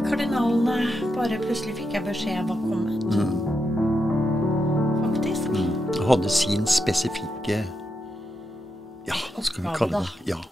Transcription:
0, 0, Header, 1, 2, 480
1, 0, Start_track
1, 0, Key_signature, 2, "major"
1, 0, Tempo, 1459854
1, 590, Tempo, 1671309
1, 1070, Time_signature, 6, 3, 24, 8
1, 1070, Tempo, 1583113
1, 2510, Tempo, 1634877
1, 3174, End_track
2, 0, Start_track
2, 0, Title_t, "Grand piano"
2, 0, Program_c, 0, 0
2, 0, Control_c, 0, 64, 127
2, 0, Note_on_c, 0, 38, 70
2, 0, Note_on_c, 0, 54, 52
2, 0, Note_on_c, 0, 57, 56
2, 0, Note_on_c, 0, 62, 57
2, 0, Note_on_c, 0, 74, 86
2, 60, Note_off_c, 0, 57, 0
2, 104, Note_on_c, 0, 66, 50
2, 172, Note_off_c, 0, 62, 0
2, 220, Note_on_c, 0, 69, 59
2, 289, Note_off_c, 0, 66, 0
2, 335, Note_on_c, 0, 66, 66
2, 412, Note_off_c, 0, 69, 0
2, 458, Note_on_c, 0, 69, 54
2, 537, Note_off_c, 0, 66, 0
2, 589, Note_on_c, 0, 62, 49
2, 659, Note_off_c, 0, 69, 0
2, 706, Note_on_c, 0, 57, 51
2, 781, Note_off_c, 0, 62, 0
2, 827, Note_off_c, 0, 74, 0
2, 830, Note_on_c, 0, 45, 55
2, 904, Note_off_c, 0, 57, 0
2, 953, Note_off_c, 0, 54, 0
2, 953, Note_on_c, 0, 54, 52
2, 1023, Note_off_c, 0, 45, 0
2, 1058, Note_off_c, 0, 38, 0
2, 1069, Note_on_c, 0, 38, 65
2, 1070, Note_off_c, 0, 54, 0
2, 1081, Control_c, 0, 64, 0
2, 1162, Note_on_c, 0, 45, 69
2, 1164, Control_c, 0, 64, 127
2, 1262, Note_on_c, 0, 50, 74
2, 1360, Note_on_c, 0, 54, 64
2, 1465, Note_on_c, 0, 57, 65
2, 1572, Note_on_c, 0, 62, 61
2, 1684, Note_on_c, 0, 66, 60
2, 1802, Note_on_c, 0, 69, 59
2, 1917, Note_on_c, 0, 74, 61
2, 2042, Note_on_c, 0, 78, 50
2, 2165, Note_on_c, 0, 81, 54
2, 2227, Note_off_c, 0, 38, 0
2, 2321, Note_off_c, 0, 45, 0
2, 2420, Note_off_c, 0, 50, 0
2, 2518, Note_off_c, 0, 54, 0
2, 2620, Note_off_c, 0, 57, 0
2, 2723, Note_off_c, 0, 62, 0
2, 2833, Note_off_c, 0, 66, 0
2, 2938, Note_off_c, 0, 74, 0
2, 2938, Note_off_c, 0, 81, 0
2, 2939, Note_off_c, 0, 78, 0
2, 2940, Note_off_c, 0, 69, 0
2, 3174, End_track
0, 0, End_of_file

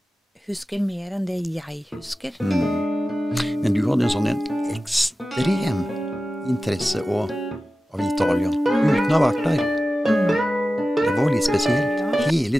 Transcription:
0, 0, Header, 1, 3, 480
1, 0, Start_track
1, 0, Tempo, 698487
1, 1316, Time_signature, 4, 2, 24, 8
1, 8456, End_track
2, 0, Start_track
2, 0, Title_t, "Resonator guitar played with a steel bar"
2, 0, Program_c, 0, 25
2, 5639, Note_on_c, 0, 71, 74
2, 5726, Note_off_c, 0, 71, 0
2, 5950, Note_on_c, 0, 73, 72
2, 6103, Note_on_c, 0, 71, 68
2, 6116, Note_off_c, 0, 73, 0
2, 6481, Note_off_c, 0, 71, 0
2, 6481, Note_on_c, 0, 69, 68
2, 6586, Note_on_c, 0, 74, 79
2, 6604, Note_off_c, 0, 69, 0
2, 6908, Note_off_c, 0, 74, 0
2, 6911, Note_on_c, 0, 73, 81
2, 7072, Note_on_c, 0, 71, 77
2, 7077, Note_off_c, 0, 73, 0
2, 7529, Note_off_c, 0, 71, 0
2, 7537, Note_on_c, 0, 71, 83
2, 7915, Note_off_c, 0, 71, 0
2, 7915, Note_on_c, 0, 69, 83
2, 8010, Note_on_c, 0, 74, 81
2, 8041, Note_off_c, 0, 69, 0
2, 8328, Note_off_c, 0, 74, 0
2, 8337, Note_on_c, 0, 74, 88
2, 8456, Note_off_c, 0, 74, 0
2, 8456, End_track
3, 0, Start_track
3, 0, Title_t, "Steel-string acoustic guitar"
3, 0, Program_c, 1, 25
3, 1320, Note_on_c, 1, 40, 66
3, 1648, Note_on_c, 1, 59, 51
3, 1720, Note_off_c, 1, 59, 0
3, 1720, Note_on_c, 1, 62, 38
3, 1766, Note_off_c, 1, 40, 0
3, 1793, Note_on_c, 1, 52, 56
3, 1801, Note_on_c, 1, 56, 52
3, 2116, Note_off_c, 1, 62, 0
3, 2124, Note_on_c, 1, 62, 55
3, 2243, Note_off_c, 1, 52, 0
3, 2275, Note_on_c, 1, 47, 53
3, 2724, Note_off_c, 1, 47, 0
3, 2764, Note_on_c, 1, 52, 55
3, 2770, Note_on_c, 1, 68, 46
3, 3080, Note_off_c, 1, 62, 0
3, 3089, Note_on_c, 1, 62, 47
3, 3209, Note_off_c, 1, 52, 0
3, 3219, Note_off_c, 1, 56, 0
3, 3222, Note_off_c, 1, 62, 0
3, 3224, Note_off_c, 1, 68, 0
3, 3245, Note_on_c, 1, 45, 56
3, 3569, Note_on_c, 1, 59, 53
3, 3647, Note_off_c, 1, 59, 0
3, 3647, Note_on_c, 1, 61, 43
3, 3689, Note_off_c, 1, 45, 0
3, 3722, Note_on_c, 1, 52, 50
3, 3726, Note_on_c, 1, 55, 49
3, 4039, Note_off_c, 1, 61, 0
3, 4047, Note_on_c, 1, 61, 48
3, 4168, Note_off_c, 1, 52, 0
3, 4208, Note_on_c, 1, 40, 52
3, 4651, Note_off_c, 1, 40, 0
3, 4674, Note_on_c, 1, 52, 55
3, 4680, Note_on_c, 1, 66, 53
3, 5004, Note_off_c, 1, 61, 0
3, 5011, Note_on_c, 1, 61, 49
3, 5124, Note_off_c, 1, 52, 0
3, 5139, Note_off_c, 1, 66, 0
3, 5143, Note_off_c, 1, 61, 0
3, 5162, Note_off_c, 1, 55, 0
3, 5163, Note_on_c, 1, 40, 70
3, 5489, Note_on_c, 1, 62, 54
3, 5608, Note_off_c, 1, 40, 0
3, 5639, Note_on_c, 1, 40, 68
3, 5969, Note_on_c, 1, 68, 60
3, 6086, Note_off_c, 1, 40, 0
3, 6122, Note_on_c, 1, 40, 69
3, 6441, Note_off_c, 1, 62, 0
3, 6444, Note_on_c, 1, 62, 52
3, 6568, Note_off_c, 1, 40, 0
3, 6601, Note_on_c, 1, 40, 75
3, 6925, Note_on_c, 1, 56, 57
3, 7047, Note_off_c, 1, 40, 0
3, 7082, Note_on_c, 1, 40, 60
3, 7102, Note_off_c, 1, 62, 0
3, 7406, Note_on_c, 1, 62, 54
3, 7427, Note_off_c, 1, 56, 0
3, 7427, Note_off_c, 1, 68, 0
3, 7528, Note_off_c, 1, 40, 0
3, 7565, Note_on_c, 1, 40, 68
3, 7890, Note_on_c, 1, 68, 65
3, 8009, Note_off_c, 1, 40, 0
3, 8042, Note_on_c, 1, 40, 68
3, 8369, Note_off_c, 1, 62, 0
3, 8371, Note_on_c, 1, 59, 56
3, 8445, Note_off_c, 1, 59, 0
3, 8456, Note_off_c, 1, 40, 0
3, 8456, Note_off_c, 1, 68, 0
3, 8456, End_track
0, 0, End_of_file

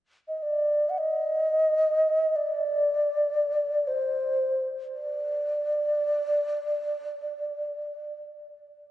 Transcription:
0, 0, Header, 1, 2, 480
1, 0, Start_track
1, 0, Tempo, 500000
1, 8553, End_track
2, 0, Start_track
2, 0, Title_t, "Xiao"
2, 0, Program_c, 0, 77
2, 267, Note_on_c, 0, 75, 46
2, 360, Note_off_c, 0, 75, 0
2, 360, Note_on_c, 0, 75, 57
2, 406, Note_on_c, 0, 74, 62
2, 416, Note_off_c, 0, 75, 0
2, 858, Note_on_c, 0, 78, 52
2, 873, Note_off_c, 0, 74, 0
2, 941, Note_on_c, 0, 75, 78
2, 956, Note_off_c, 0, 78, 0
2, 2265, Note_on_c, 0, 74, 71
2, 2280, Note_off_c, 0, 75, 0
2, 3720, Note_on_c, 0, 72, 69
2, 3734, Note_off_c, 0, 74, 0
2, 4492, Note_off_c, 0, 72, 0
2, 4756, Note_on_c, 0, 74, 68
2, 7864, Note_off_c, 0, 74, 0
2, 8553, End_track
0, 0, End_of_file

